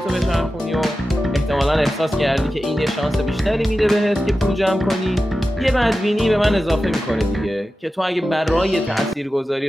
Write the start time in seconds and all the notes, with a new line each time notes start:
Already playing: C6
0.09 B1 B4 G5, open hi-hat
0.22 G4 E5, kick
0.34 E1 A3 E4 F#4 D5, kick, closed hi-hat
0.59 A3 E4 F#4 D5, closed hi-hat
0.73 B1
0.84 snare, clap, closed hi-hat
0.99 B1
1.10 A3 E4 F#4 C5, kick, closed hi-hat
1.17 D5
1.24 B1
1.36 kick, closed hi-hat
1.49 E2
1.61 kick, closed hi-hat
1.75 A1
1.86 snare, clap, closed hi-hat
2.12 E1 A3 E4 F#4 D5, closed hi-hat
2.37 A1 B3 G4 A4 D5, kick, closed hi-hat
2.63 B3 G4 A4 D5, closed hi-hat
2.77 B1
2.88 snare, clap, closed hi-hat
3.02 B1
3.14 B3 G4 A4 D5, kick, closed hi-hat
3.28 B1
3.39 D2, kick, closed hi-hat
3.53 D3
3.65 kick, closed hi-hat
3.78 D2
3.90 snare, clap, closed hi-hat
4.15 B1 C4 E4 G4 D5, closed hi-hat
4.29 kick
4.41 E1 A3 E4 F#4 D5, kick, closed hi-hat
4.66 A3 E4 F#4 D5, closed hi-hat
4.80 B1
4.91 snare, clap, closed hi-hat
5.05 B1
5.17 A3 E4 F#4 D5, kick, closed hi-hat
5.31 B1
5.42 muted slap bass stroke, kick, closed hi-hat
5.56 E2
5.68 kick, closed hi-hat
5.82 A1
5.93 snare, clap, closed hi-hat
6.18 E1 A3 E4 F#4 D5, closed hi-hat
6.44 A1 A3 D4 G4 B4, kick, closed hi-hat
6.69 A3 D4 G4 B4, kick, closed hi-hat
6.83 D2
6.95 snare, clap, closed hi-hat
7.09 D2
7.20 A3 D4 G4 B4, kick, closed hi-hat
7.34 D2
8.22 G3 D4 E4 C5
8.47 E2 A3 E4 F#4 D5, kick, crash
8.73 A3 E4 F#4 D5, closed hi-hat
8.87 A2
8.98 A3 E4 F#4 D5, snare, clap, closed hi-hat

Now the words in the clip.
تو بچرخونی و احتمالا احساس کردی که این یه شانس بیشتری میده بهت که پول جمع کنی. یه بدبینی به من اضافه می‌کنه دیگه که تو اگه برای تاثیرگذاری